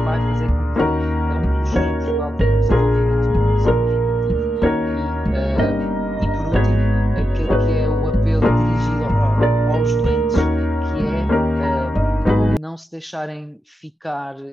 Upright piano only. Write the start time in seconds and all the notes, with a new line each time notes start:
Already playing: A#2 A#3 D4 F4 G#4 A#4
0.76 D#3 A#3 C#4 D#4 F#4 A#4
1.72 A#3 C#4 D#4 F#4
1.76 C#5
2.69 A#2 A#3 D4 F4 G#4 A#4
3.64 A#3 D4 F4 G#4 A#4
4.62 D#3 A#3 C#4 D#4 F#4 A#4
5.56 G2 A#3 C#4 D#4 G4 A#4
6.52 G#2 B3 D#4 F#4 G#4
6.56 B4
7.47 B3 D#4 F#4 G#4
7.51 C#5
8.42 A#2 A#3 D4 F4 G#4 A#4
9.38 A#3 D4 F4 G#4 A#4
10.34 D#3 A#3 C#4 D#4 F#4
10.38 A#4
11.29 D#3 A#3 C#4 D#4 G4 A#4
11.63 A#5
11.96 D#5
12.25 G#2 B3 D#4 F#4 G#4 B4